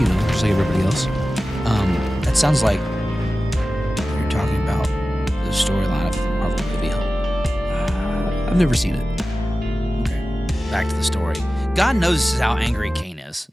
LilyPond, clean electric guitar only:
\new Staff \with { instrumentName = "Clean electric guitar" } { \time 6/8 \key d \minor \tempo 4. = 46 <ees f'>8 g8 c'8 g8 f'8 bes16 c'16 | <a, ees'>8 g8 c'8 d8 ees'8 c'8 | <g a'>8 bes8 f'8 bes8 g'16 a'16 f'8 | <e g'>8 bes8 d'8 a,8 f'8 cis'8 |
r2. | }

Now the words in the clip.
You know, just like everybody else. Um, that sounds like you're talking about the storyline of the Marvel movie Hulk. Uh, I've never seen it. Okay. Back to the story. God notices how angry Cain is.